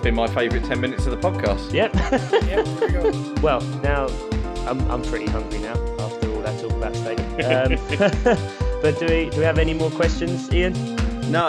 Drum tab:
CC |----------------|----------------|----------------|----------------|
HH |xxxxxxxxxxxxxxxx|xxoxxxoxxxoxxxox|xxoxxxoxxxoxxxox|xxoxxxoxxxoxxxox|
TB |----------------|x-xxx-xxx-xxx-xx|x-xxx-xxx-xxx-xx|x-xxx-xxx-xxx-xx|
CP |----------------|----------------|----------------|----------------|
SD |----o-------o---|----o-------o---|----o-------o---|----o-------o---|
T1 |----------------|----------------|----------------|----------------|
T2 |----------------|----------------|----------------|----------------|
BD |o---o---o---o---|o---o---o---o---|o---o---o---o---|o---o---o---o---|

CC |----------------|x---------------|
HH |xxoxxxoxxxoxxxox|xxoxxxoxxxoxxxox|
TB |x-xxx-xxx-xxx-xx|x-xxx-xxx-xxx-xx|
CP |----------------|----x-------x---|
SD |----o-------o---|----o-------o---|
T1 |------------oo--|----------------|
T2 |---------------o|----------------|
BD |o---o---o---o---|o---o---o---o---|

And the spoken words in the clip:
been my favourite 10 minutes of the podcast. Yep. Yep, there we go. well, now I'm I'm pretty hungry now after all that talk about steak. Um, but do we do we have any more questions, Ian? No,